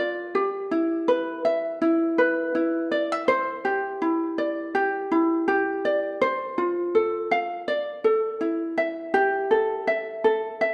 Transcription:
0.00 0.43 F4 soft
0.00 1.08 B4 soft
0.00 0.43 D5 medium
0.35 3.65 G4 medium
0.71 1.81 E4 medium
1.08 1.44 B4 medium
1.45 2.91 E5 medium
1.82 2.54 E4 medium
2.18 3.36 B4 medium
2.55 4.02 E4 soft
2.92 3.12 D5 medium
3.12 3.28 E5 soft
3.28 6.20 C5 medium
3.65 4.74 G4 medium
4.02 5.10 E4 medium
4.38 5.84 D5 medium
4.75 5.47 G4 medium
5.12 6.29 E4 soft
5.48 6.29 G4 medium
5.85 6.30 D5 medium
6.21 7.67 C5 medium
6.58 7.76 F4 soft
6.95 8.04 A4 soft
7.31 7.76 F5 medium
7.68 9.23 D5 medium
8.04 9.51 A4 soft
8.41 10.73 E4 medium
8.78 9.13 E5 medium
9.14 9.87 G4 medium
9.51 10.23 A4 soft
9.87 10.60 E5 medium
10.24 10.73 A4 medium
10.61 10.73 E5 medium

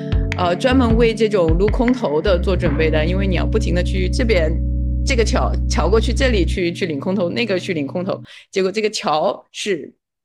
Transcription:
0.00 2.67 D3 medium
0.00 2.67 F#3 soft
0.00 2.63 A3 medium
0.00 2.67 C#4 medium
0.00 1.84 A4 medium
0.00 1.83 E5 medium
0.12 0.44 F#2 medium
0.12 kick medium
0.32 finger snap loud
0.71 0.86 E2 medium
0.90 1.06 E3 medium
0.90 kick medium
1.48 kick medium
1.68 finger snap medium
1.68 kick medium
1.88 finger snap loud
2.26 2.58 C2 medium
2.56 6.43 B2 medium
2.63 6.53 B1 medium
2.63 6.50 A3 medium
2.63 snare medium
2.69 6.57 D4 medium
2.76 6.64 C#5 medium

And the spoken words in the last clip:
呃，专门为这种撸空投的做准备的，因为你要不停的去这边这个桥桥过去这里去去领空投，那个去领空投，结果这个桥是。